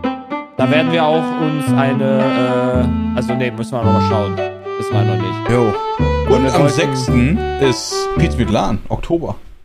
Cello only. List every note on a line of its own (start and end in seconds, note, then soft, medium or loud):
0.59 1.02 B2 medium
1.67 2.10 B2 medium
2.74 3.17 E2 medium
3.82 4.26 G2 medium
4.92 5.35 A2 medium
6.00 6.43 D2 medium
7.08 7.52 D2 medium
8.17 8.51 D2 soft